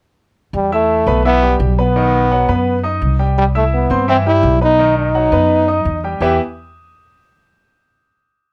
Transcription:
0.53 E2 G3
0.72 A3 E4 E5 E6
1.07 B1 B3 B4 B5
1.25 E3 B3 E4 E5
1.42 G3 G4 G5
1.60 B1
1.78 B3 B4 B5
1.96 D#3 D#4 D#5
2.31 F#3 F#4 F#5
2.48 F#2 B3 B4 B5
2.83 D#4 D#5 D#6
3.01 C2
3.19 G3 G4 G5
3.38 G3
3.55 A3 E4 E5 E6
3.74 B3
3.90 G2 C4 C5 C6
4.08 E3 C4 E4 E5
4.26 G3 E4 G4 G5
4.43 B1
4.61 B3 D#4 B4 B5
4.79 D#3 D#4 D#5
4.98 D#4
5.15 F#3 F#4 F#5
5.32 F#2 B3 B4 B5
5.68 D#4 D#5 D#6
5.85 E2
6.04 G3 G4 G5
6.20 E2 E3 B3 E4 G4 B4 E5

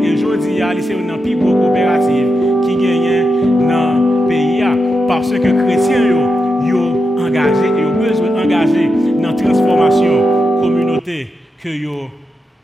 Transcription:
Already playing: G3 D4
0.25 A4
0.58 A3
0.91 A4
1.25 B3
1.41 G3 B3
1.75 G4
2.09 B3
2.42 G4
2.76 B3
3.10 G4
3.42 G3 B3
3.60 G4
3.93 B3
4.26 G4
4.59 B3
4.92 B4
5.27 B3
5.44 G3 B3
5.77 G4
5.94 B3
6.10 G4
6.61 B3
6.94 G4
7.28 B3
7.44 G3 A4
7.94 A3
8.11 A4
8.44 D4
8.61 E4
8.94 B3
9.44 G3 B3
9.77 G4
9.95 B3
10.10 G4
10.63 B3

